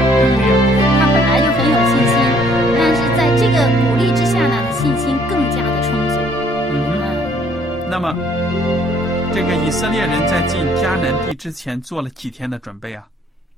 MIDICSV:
0, 0, Header, 1, 9, 480
1, 0, Start_track
1, 0, Key_signature, -1, "major"
1, 0, Tempo, 792602
1, 953, Time_signature, 4, 2, 24, 8
1, 1911, Tempo, 824176
1, 4791, Tempo, 800000
1, 6720, End_track
2, 0, Start_track
2, 0, Title_t, "Violin section"
2, 0, Program_c, 0, 48
2, 0, Note_on_c, 0, 72, 66
2, 474, Note_off_c, 0, 72, 0
2, 474, Note_on_c, 0, 76, 69
2, 945, Note_off_c, 0, 76, 0
2, 956, Note_on_c, 0, 77, 62
2, 1431, Note_off_c, 0, 77, 0
2, 1436, Note_on_c, 0, 73, 60
2, 1913, Note_off_c, 0, 73, 0
2, 1913, Note_on_c, 0, 77, 52
2, 2377, Note_off_c, 0, 77, 0
2, 2384, Note_on_c, 0, 77, 47
2, 2851, Note_off_c, 0, 77, 0
2, 2865, Note_on_c, 0, 77, 43
2, 4650, Note_off_c, 0, 77, 0
2, 4792, Note_on_c, 0, 77, 44
2, 5255, Note_off_c, 0, 77, 0
2, 5280, Note_on_c, 0, 77, 49
2, 6685, Note_off_c, 0, 77, 0
2, 6720, End_track
3, 0, Start_track
3, 0, Title_t, "Clarinet"
3, 0, Program_c, 1, 71
3, 3344, Note_on_c, 1, 69, 50
3, 4064, Note_on_c, 1, 74, 51
3, 4072, Note_off_c, 1, 69, 0
3, 4296, Note_on_c, 1, 72, 48
3, 4304, Note_off_c, 1, 74, 0
3, 4784, Note_off_c, 1, 72, 0
3, 6720, End_track
4, 0, Start_track
4, 0, Title_t, "Viola section"
4, 0, Program_c, 2, 48
4, 0, Note_on_c, 2, 67, 67
4, 0, Note_on_c, 2, 72, 78
4, 228, Note_off_c, 2, 72, 0
4, 235, Note_on_c, 2, 72, 71
4, 451, Note_off_c, 2, 67, 0
4, 468, Note_off_c, 2, 72, 0
4, 469, Note_on_c, 2, 74, 72
4, 471, Note_on_c, 2, 62, 79
4, 707, Note_off_c, 2, 62, 0
4, 710, Note_on_c, 2, 64, 68
4, 951, Note_on_c, 2, 53, 69
4, 952, Note_off_c, 2, 64, 0
4, 952, Note_off_c, 2, 74, 0
4, 953, Note_on_c, 2, 73, 68
4, 1187, Note_off_c, 2, 73, 0
4, 1194, Note_on_c, 2, 73, 62
4, 1426, Note_off_c, 2, 73, 0
4, 1431, Note_on_c, 2, 70, 65
4, 2380, Note_on_c, 2, 67, 51
4, 2381, Note_off_c, 2, 53, 0
4, 2381, Note_on_c, 2, 72, 52
4, 2382, Note_off_c, 2, 70, 0
4, 2616, Note_on_c, 2, 73, 50
4, 2619, Note_off_c, 2, 72, 0
4, 2853, Note_off_c, 2, 73, 0
4, 2857, Note_on_c, 2, 65, 47
4, 2858, Note_off_c, 2, 67, 0
4, 2858, Note_on_c, 2, 74, 43
4, 4669, Note_off_c, 2, 65, 0
4, 4670, Note_off_c, 2, 74, 0
4, 4788, Note_on_c, 2, 72, 50
4, 4789, Note_on_c, 2, 65, 52
4, 5017, Note_off_c, 2, 65, 0
4, 5035, Note_on_c, 2, 67, 49
4, 5252, Note_off_c, 2, 72, 0
4, 5274, Note_on_c, 2, 69, 52
4, 5274, Note_on_c, 2, 72, 55
4, 5278, Note_off_c, 2, 67, 0
4, 5511, Note_off_c, 2, 72, 0
4, 5518, Note_on_c, 2, 70, 52
4, 5749, Note_off_c, 2, 69, 0
4, 5757, Note_off_c, 2, 70, 0
4, 5757, Note_on_c, 2, 65, 54
4, 5757, Note_on_c, 2, 69, 57
4, 5995, Note_on_c, 2, 74, 52
4, 5996, Note_off_c, 2, 69, 0
4, 6228, Note_off_c, 2, 74, 0
4, 6230, Note_on_c, 2, 72, 56
4, 6231, Note_on_c, 2, 69, 53
4, 6233, Note_off_c, 2, 65, 0
4, 6460, Note_off_c, 2, 69, 0
4, 6467, Note_on_c, 2, 69, 53
4, 6702, Note_off_c, 2, 69, 0
4, 6720, Note_off_c, 2, 72, 0
4, 6720, End_track
5, 0, Start_track
5, 0, Title_t, "Harp"
5, 0, Program_c, 3, 46
5, 0, Note_on_c, 3, 48, 65
5, 0, Note_on_c, 3, 55, 61
5, 0, Note_on_c, 3, 60, 52
5, 0, Note_on_c, 3, 64, 55
5, 0, Note_on_c, 3, 72, 59
5, 226, Note_off_c, 3, 60, 0
5, 233, Note_on_c, 3, 60, 58
5, 470, Note_off_c, 3, 64, 0
5, 477, Note_on_c, 3, 64, 56
5, 707, Note_off_c, 3, 72, 0
5, 714, Note_on_c, 3, 72, 57
5, 954, Note_on_c, 3, 46, 68
5, 973, Note_off_c, 3, 60, 0
5, 974, Note_off_c, 3, 72, 0
5, 975, Note_off_c, 3, 48, 0
5, 975, Note_off_c, 3, 55, 0
5, 975, Note_off_c, 3, 64, 0
5, 1191, Note_on_c, 3, 49, 48
5, 2144, Note_on_c, 3, 58, 44
5, 2381, Note_on_c, 3, 65, 43
5, 2618, Note_on_c, 3, 77, 40
5, 2861, Note_on_c, 3, 50, 45
5, 2878, Note_off_c, 3, 49, 0
5, 2878, Note_off_c, 3, 58, 0
5, 2879, Note_off_c, 3, 46, 0
5, 3102, Note_on_c, 3, 62, 35
5, 3335, Note_off_c, 3, 65, 0
5, 3342, Note_on_c, 3, 65, 37
5, 3575, Note_off_c, 3, 77, 0
5, 3582, Note_on_c, 3, 77, 36
5, 3823, Note_on_c, 3, 69, 36
5, 4061, Note_off_c, 3, 62, 0
5, 4068, Note_on_c, 3, 62, 34
5, 4300, Note_off_c, 3, 65, 0
5, 4307, Note_on_c, 3, 65, 33
5, 4544, Note_off_c, 3, 77, 0
5, 4551, Note_on_c, 3, 77, 32
5, 4796, Note_on_c, 3, 53, 52
5, 4809, Note_off_c, 3, 50, 0
5, 4811, Note_off_c, 3, 62, 0
5, 5031, Note_off_c, 3, 65, 0
5, 5038, Note_on_c, 3, 65, 39
5, 5276, Note_off_c, 3, 77, 0
5, 5283, Note_on_c, 3, 77, 42
5, 5520, Note_on_c, 3, 72, 45
5, 5766, Note_on_c, 3, 60, 44
5, 5997, Note_off_c, 3, 65, 0
5, 6004, Note_on_c, 3, 65, 40
5, 6133, Note_off_c, 3, 69, 0
5, 6234, Note_off_c, 3, 77, 0
5, 6241, Note_on_c, 3, 77, 40
5, 6469, Note_off_c, 3, 72, 0
5, 6476, Note_on_c, 3, 72, 42
5, 6720, Note_off_c, 3, 53, 0
5, 6720, Note_off_c, 3, 60, 0
5, 6720, Note_off_c, 3, 65, 0
5, 6720, Note_off_c, 3, 72, 0
5, 6720, Note_off_c, 3, 77, 0
5, 6720, End_track
6, 0, Start_track
6, 0, Title_t, "Violin section"
6, 0, Program_c, 4, 48
6, 0, Note_on_c, 4, 64, 73
6, 234, Note_off_c, 4, 64, 0
6, 237, Note_on_c, 4, 69, 80
6, 469, Note_off_c, 4, 69, 0
6, 471, Note_on_c, 4, 67, 68
6, 710, Note_on_c, 4, 64, 70
6, 712, Note_off_c, 4, 67, 0
6, 949, Note_on_c, 4, 65, 67
6, 952, Note_off_c, 4, 64, 0
6, 1185, Note_off_c, 4, 65, 0
6, 1189, Note_on_c, 4, 67, 69
6, 1428, Note_off_c, 4, 67, 0
6, 1434, Note_on_c, 4, 65, 64
6, 1666, Note_on_c, 4, 64, 56
6, 1671, Note_off_c, 4, 65, 0
6, 1909, Note_off_c, 4, 64, 0
6, 1911, Note_on_c, 4, 65, 62
6, 2141, Note_on_c, 4, 64, 59
6, 2145, Note_off_c, 4, 65, 0
6, 2378, Note_on_c, 4, 65, 53
6, 2380, Note_off_c, 4, 64, 0
6, 2618, Note_off_c, 4, 65, 0
6, 2624, Note_on_c, 4, 67, 49
6, 2862, Note_off_c, 4, 67, 0
6, 2867, Note_on_c, 4, 65, 46
6, 4528, Note_off_c, 4, 65, 0
6, 5761, Note_on_c, 4, 69, 58
6, 6211, Note_off_c, 4, 69, 0
6, 6244, Note_on_c, 4, 65, 51
6, 6713, Note_off_c, 4, 65, 0
6, 6720, End_track
7, 0, Start_track
7, 0, Title_t, "Cello"
7, 0, Program_c, 5, 42
7, 0, Note_on_c, 5, 55, 98
7, 833, Note_on_c, 5, 57, 81
7, 842, Note_off_c, 5, 55, 0
7, 950, Note_off_c, 5, 57, 0
7, 954, Note_on_c, 5, 58, 102
7, 1668, Note_on_c, 5, 61, 86
7, 1677, Note_off_c, 5, 58, 0
7, 1907, Note_on_c, 5, 60, 86
7, 1916, Note_off_c, 5, 61, 0
7, 2379, Note_on_c, 5, 58, 77
7, 2388, Note_off_c, 5, 60, 0
7, 2853, Note_off_c, 5, 58, 0
7, 2856, Note_on_c, 5, 57, 67
7, 4280, Note_off_c, 5, 57, 0
7, 4787, Note_on_c, 5, 57, 76
7, 5517, Note_on_c, 5, 62, 75
7, 5526, Note_off_c, 5, 57, 0
7, 5762, Note_on_c, 5, 60, 66
7, 5771, Note_off_c, 5, 62, 0
7, 6471, Note_on_c, 5, 58, 70
7, 6480, Note_off_c, 5, 60, 0
7, 6718, Note_off_c, 5, 58, 0
7, 6720, End_track
8, 0, Start_track
8, 0, Title_t, "Cello section"
8, 0, Program_c, 6, 48
8, 0, Note_on_c, 6, 48, 70
8, 931, Note_off_c, 6, 48, 0
8, 950, Note_on_c, 6, 46, 68
8, 2835, Note_off_c, 6, 46, 0
8, 2860, Note_on_c, 6, 38, 45
8, 4282, Note_off_c, 6, 38, 0
8, 4303, Note_on_c, 6, 40, 42
8, 4669, Note_off_c, 6, 40, 0
8, 4790, Note_on_c, 6, 41, 57
8, 6684, Note_off_c, 6, 41, 0
8, 6720, End_track
9, 0, Start_track
9, 0, Title_t, "Double bass section"
9, 0, Program_c, 7, 48
9, 0, Note_on_c, 7, 36, 69
9, 931, Note_off_c, 7, 36, 0
9, 952, Note_on_c, 7, 34, 71
9, 2836, Note_off_c, 7, 34, 0
9, 2862, Note_on_c, 7, 38, 47
9, 4283, Note_off_c, 7, 38, 0
9, 4310, Note_on_c, 7, 28, 40
9, 4673, Note_off_c, 7, 28, 0
9, 4793, Note_on_c, 7, 29, 53
9, 6686, Note_off_c, 7, 29, 0
9, 6720, End_track
0, 0, End_of_file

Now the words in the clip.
对不对呀、嗯？他本来就很有信心，但是在这个鼓励之下呢，他信心更加的充足。嗯哼。嗯，那么，这个以色列人在进迦南地之前做了几天的准备啊？